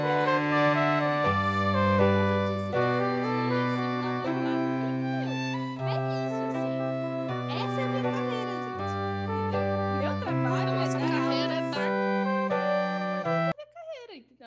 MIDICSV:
0, 0, Header, 1, 5, 480
1, 0, Start_track
1, 0, Tempo, 501672
1, 1207, Time_signature, 6, 3, 24, 8
1, 6499, Tempo, 497100
1, 12993, End_track
2, 0, Start_track
2, 0, Title_t, "Violin"
2, 0, Program_c, 0, 40
2, 0, Note_on_c, 0, 78, 78
2, 455, Note_off_c, 0, 78, 0
2, 490, Note_on_c, 0, 78, 79
2, 1201, Note_on_c, 0, 74, 82
2, 1215, Note_off_c, 0, 78, 0
2, 1910, Note_off_c, 0, 74, 0
2, 1916, Note_on_c, 0, 74, 75
2, 2621, Note_off_c, 0, 74, 0
2, 2627, Note_on_c, 0, 74, 77
2, 3338, Note_off_c, 0, 74, 0
2, 3358, Note_on_c, 0, 74, 76
2, 4079, Note_on_c, 0, 79, 65
2, 4093, Note_off_c, 0, 74, 0
2, 4761, Note_off_c, 0, 79, 0
2, 4808, Note_on_c, 0, 79, 67
2, 5035, Note_off_c, 0, 79, 0
2, 5052, Note_on_c, 0, 81, 73
2, 5298, Note_on_c, 0, 83, 71
2, 5312, Note_off_c, 0, 81, 0
2, 5539, Note_off_c, 0, 83, 0
2, 5544, Note_on_c, 0, 76, 62
2, 6222, Note_off_c, 0, 76, 0
2, 6255, Note_on_c, 0, 76, 63
2, 6978, Note_on_c, 0, 74, 61
2, 6992, Note_off_c, 0, 76, 0
2, 7694, Note_off_c, 0, 74, 0
2, 7699, Note_on_c, 0, 74, 60
2, 8408, Note_off_c, 0, 74, 0
2, 8413, Note_on_c, 0, 74, 61
2, 9123, Note_off_c, 0, 74, 0
2, 9140, Note_on_c, 0, 74, 62
2, 9847, Note_on_c, 0, 76, 69
2, 9861, Note_off_c, 0, 74, 0
2, 10567, Note_off_c, 0, 76, 0
2, 10572, Note_on_c, 0, 76, 69
2, 11281, Note_off_c, 0, 76, 0
2, 11294, Note_on_c, 0, 79, 68
2, 11976, Note_off_c, 0, 79, 0
2, 12014, Note_on_c, 0, 79, 71
2, 12721, Note_off_c, 0, 79, 0
2, 12731, Note_on_c, 0, 79, 68
2, 12993, Note_off_c, 0, 79, 0
2, 12993, End_track
3, 0, Start_track
3, 0, Title_t, "Cornet"
3, 0, Program_c, 1, 56
3, 25, Note_on_c, 1, 71, 110
3, 247, Note_off_c, 1, 71, 0
3, 253, Note_on_c, 1, 72, 118
3, 361, Note_off_c, 1, 72, 0
3, 490, Note_on_c, 1, 74, 121
3, 716, Note_off_c, 1, 74, 0
3, 722, Note_on_c, 1, 76, 115
3, 960, Note_off_c, 1, 76, 0
3, 964, Note_on_c, 1, 74, 116
3, 1668, Note_on_c, 1, 72, 117
3, 1682, Note_off_c, 1, 74, 0
3, 1906, Note_on_c, 1, 71, 110
3, 1920, Note_off_c, 1, 72, 0
3, 2379, Note_off_c, 1, 71, 0
3, 2632, Note_on_c, 1, 66, 109
3, 2868, Note_on_c, 1, 67, 95
3, 2883, Note_off_c, 1, 66, 0
3, 3104, Note_on_c, 1, 69, 107
3, 3119, Note_off_c, 1, 67, 0
3, 3346, Note_off_c, 1, 69, 0
3, 3352, Note_on_c, 1, 71, 98
3, 3590, Note_off_c, 1, 71, 0
3, 3603, Note_on_c, 1, 66, 86
3, 3837, Note_off_c, 1, 66, 0
3, 3850, Note_on_c, 1, 66, 92
3, 4073, Note_off_c, 1, 66, 0
3, 4078, Note_on_c, 1, 64, 87
3, 4147, Note_on_c, 1, 66, 71
3, 4161, Note_off_c, 1, 64, 0
3, 4214, Note_on_c, 1, 64, 90
3, 4228, Note_off_c, 1, 66, 0
3, 4809, Note_off_c, 1, 64, 0
3, 5540, Note_on_c, 1, 67, 89
3, 5985, Note_off_c, 1, 67, 0
3, 6028, Note_on_c, 1, 69, 85
3, 6246, Note_off_c, 1, 69, 0
3, 6252, Note_on_c, 1, 67, 78
3, 6361, Note_off_c, 1, 67, 0
3, 6492, Note_on_c, 1, 67, 75
3, 6602, Note_off_c, 1, 67, 0
3, 6727, Note_on_c, 1, 64, 76
3, 6968, Note_off_c, 1, 64, 0
3, 6981, Note_on_c, 1, 66, 83
3, 7089, Note_off_c, 1, 66, 0
3, 7223, Note_on_c, 1, 67, 89
3, 7694, Note_off_c, 1, 67, 0
3, 7699, Note_on_c, 1, 66, 82
3, 7776, Note_on_c, 1, 67, 76
3, 7791, Note_off_c, 1, 66, 0
3, 7842, Note_on_c, 1, 66, 89
3, 7856, Note_off_c, 1, 67, 0
3, 8432, Note_on_c, 1, 67, 95
3, 8446, Note_off_c, 1, 66, 0
3, 8892, Note_off_c, 1, 67, 0
3, 8898, Note_on_c, 1, 69, 96
3, 9135, Note_off_c, 1, 69, 0
3, 9140, Note_on_c, 1, 67, 87
3, 9369, Note_off_c, 1, 67, 0
3, 9374, Note_on_c, 1, 67, 89
3, 9613, Note_off_c, 1, 67, 0
3, 9619, Note_on_c, 1, 62, 76
3, 9727, Note_off_c, 1, 62, 0
3, 9848, Note_on_c, 1, 64, 92
3, 10083, Note_on_c, 1, 66, 91
3, 10098, Note_off_c, 1, 64, 0
3, 10557, Note_off_c, 1, 66, 0
3, 10563, Note_on_c, 1, 64, 94
3, 11276, Note_off_c, 1, 64, 0
3, 11291, Note_on_c, 1, 71, 100
3, 11764, Note_off_c, 1, 71, 0
3, 11771, Note_on_c, 1, 72, 104
3, 12002, Note_off_c, 1, 72, 0
3, 12008, Note_on_c, 1, 74, 106
3, 12483, Note_off_c, 1, 74, 0
3, 12489, Note_on_c, 1, 74, 90
3, 12722, Note_off_c, 1, 74, 0
3, 12727, Note_on_c, 1, 76, 110
3, 12993, Note_off_c, 1, 76, 0
3, 12993, End_track
4, 0, Start_track
4, 0, Title_t, "Lute"
4, 0, Program_c, 2, 24
4, 0, Note_on_c, 2, 50, 71
4, 0, Note_on_c, 2, 62, 68
4, 0, Note_on_c, 2, 66, 72
4, 1158, Note_off_c, 2, 62, 0
4, 1164, Note_off_c, 2, 66, 0
4, 1169, Note_off_c, 2, 50, 0
4, 1183, Note_on_c, 2, 59, 67
4, 1193, Note_on_c, 2, 62, 66
4, 1204, Note_on_c, 2, 67, 65
4, 1217, Note_on_c, 2, 43, 75
4, 1883, Note_off_c, 2, 59, 0
4, 1891, Note_off_c, 2, 62, 0
4, 1894, Note_on_c, 2, 59, 60
4, 1896, Note_off_c, 2, 67, 0
4, 1904, Note_on_c, 2, 62, 62
4, 1919, Note_on_c, 2, 67, 61
4, 2596, Note_off_c, 2, 59, 0
4, 2604, Note_off_c, 2, 43, 0
4, 2607, Note_on_c, 2, 59, 62
4, 2608, Note_off_c, 2, 62, 0
4, 2615, Note_off_c, 2, 67, 0
4, 2621, Note_on_c, 2, 62, 63
4, 2643, Note_on_c, 2, 47, 70
4, 4029, Note_off_c, 2, 59, 0
4, 4036, Note_off_c, 2, 62, 0
4, 4047, Note_off_c, 2, 47, 0
4, 4059, Note_on_c, 2, 60, 57
4, 4071, Note_on_c, 2, 64, 53
4, 4082, Note_on_c, 2, 48, 59
4, 5307, Note_off_c, 2, 48, 0
4, 5489, Note_off_c, 2, 60, 0
4, 5495, Note_off_c, 2, 64, 0
4, 5539, Note_on_c, 2, 48, 53
4, 6256, Note_on_c, 2, 60, 45
4, 6261, Note_on_c, 2, 64, 50
4, 6939, Note_off_c, 2, 48, 0
4, 6939, Note_off_c, 2, 60, 0
4, 6940, Note_off_c, 2, 64, 0
4, 6976, Note_on_c, 2, 47, 56
4, 7696, Note_on_c, 2, 59, 47
4, 7706, Note_on_c, 2, 62, 54
4, 8382, Note_off_c, 2, 59, 0
4, 8384, Note_off_c, 2, 47, 0
4, 8387, Note_off_c, 2, 62, 0
4, 8425, Note_on_c, 2, 43, 59
4, 9139, Note_on_c, 2, 59, 50
4, 9148, Note_on_c, 2, 62, 53
4, 9821, Note_off_c, 2, 59, 0
4, 9823, Note_off_c, 2, 43, 0
4, 9823, Note_off_c, 2, 62, 0
4, 9865, Note_on_c, 2, 48, 60
4, 10585, Note_on_c, 2, 60, 53
4, 10589, Note_on_c, 2, 64, 55
4, 11262, Note_off_c, 2, 48, 0
4, 11263, Note_off_c, 2, 60, 0
4, 11265, Note_off_c, 2, 64, 0
4, 11293, Note_on_c, 2, 55, 65
4, 11976, Note_off_c, 2, 55, 0
4, 12014, Note_on_c, 2, 54, 58
4, 12021, Note_on_c, 2, 59, 57
4, 12025, Note_on_c, 2, 62, 58
4, 12698, Note_off_c, 2, 54, 0
4, 12700, Note_off_c, 2, 59, 0
4, 12703, Note_off_c, 2, 62, 0
4, 12735, Note_on_c, 2, 52, 60
4, 12993, Note_off_c, 2, 52, 0
4, 12993, End_track
5, 0, Start_track
5, 0, Title_t, "Cello"
5, 0, Program_c, 3, 42
5, 0, Note_on_c, 3, 50, 94
5, 1212, Note_on_c, 3, 43, 91
5, 1226, Note_off_c, 3, 50, 0
5, 2636, Note_off_c, 3, 43, 0
5, 2642, Note_on_c, 3, 47, 88
5, 4055, Note_off_c, 3, 47, 0
5, 4081, Note_on_c, 3, 48, 75
5, 5320, Note_off_c, 3, 48, 0
5, 5546, Note_on_c, 3, 48, 65
5, 6978, Note_on_c, 3, 47, 71
5, 6992, Note_off_c, 3, 48, 0
5, 8417, Note_off_c, 3, 47, 0
5, 8423, Note_on_c, 3, 43, 72
5, 9832, Note_off_c, 3, 43, 0
5, 9860, Note_on_c, 3, 48, 78
5, 11270, Note_off_c, 3, 48, 0
5, 11300, Note_on_c, 3, 55, 72
5, 12016, Note_on_c, 3, 54, 64
5, 12031, Note_off_c, 3, 55, 0
5, 12732, Note_off_c, 3, 54, 0
5, 12737, Note_on_c, 3, 52, 74
5, 12993, Note_off_c, 3, 52, 0
5, 12993, End_track
0, 0, End_of_file